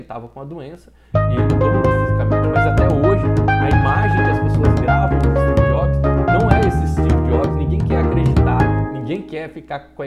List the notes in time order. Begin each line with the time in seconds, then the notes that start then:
1.14 G#1 D#5
1.37 G#1 C4 D#4 G#4
1.49 C4 D#4 G#4, high conga
1.61 C5
1.73 C4 D#4 G4
1.84 G#1 C5, high conga
2.08 G#1
2.30 C4 D#4 G#4 D#5
2.42 C4 D#4 A#4
2.55 G#1 F5
2.77 C4 D#4 G#4 D#5, high conga, low conga
2.90 high conga
3.01 G#1 D#5
3.23 G#1 C4 D#4 G#4
3.36 C4 D#4 G#4, high conga
3.48 G5
3.60 C4 D#4 G#4
3.71 G#1 G#5, high conga, low conga
3.81 G#5
3.89 G#5
3.95 G#1 G#5
4.03 G#5
4.11 G#5
4.17 C4 D#4 G#4 G#5
4.25 G#5
4.30 C4 D#4 G#4
4.42 G#1
4.54 high conga
4.63 C4 D#4 G#4, high conga, low conga
4.77 high conga
4.88 C#2 F5
5.11 C#2 C#4 F4 G#4
5.22 C#4 F4 A#4, high conga
5.36 C#5
5.46 C#4 F4 G#4
5.57 C#2 C#5, high conga, low conga
5.81 C#2
6.04 C#4 F4 G#4 D#5
6.16 C#4 F4 G4
6.28 A#1 F5
6.40 high conga
6.50 C#4 F4 G#4 G5, high conga, low conga
6.63 high conga
6.74 D#2
6.97 D#2 A#3 D#4 G4
7.09 A#3 D#4 F4, high conga
7.32 A#3 D#4 G4
7.44 D#2, high conga
7.67 D#2
7.80 low conga
7.90 A#3 D#4 G4
8.02 A#3 D#4 F4
8.13 C2
8.26 high conga
8.36 A#1 A#3 D#4 G4, high conga, low conga
8.60 G#1 C4 D#4 G#4 G#5, high conga